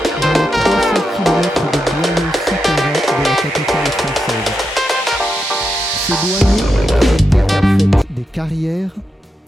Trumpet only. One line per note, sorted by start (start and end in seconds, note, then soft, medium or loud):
0.22 0.30 C5 medium
0.35 0.46 C5 medium
0.52 1.13 A#4 medium
2.64 2.73 G4 medium
2.78 2.89 G4 medium
3.25 3.43 G4 medium
4.76 4.85 C5 medium
4.89 5.01 C5 medium
5.07 5.15 A#4 medium
7.49 7.58 G4 medium
7.62 7.73 G4 medium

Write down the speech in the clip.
dans les 300 km de boyaux souterrains de la capitale française. Ces boyaux, qui étaient en fait des carrières,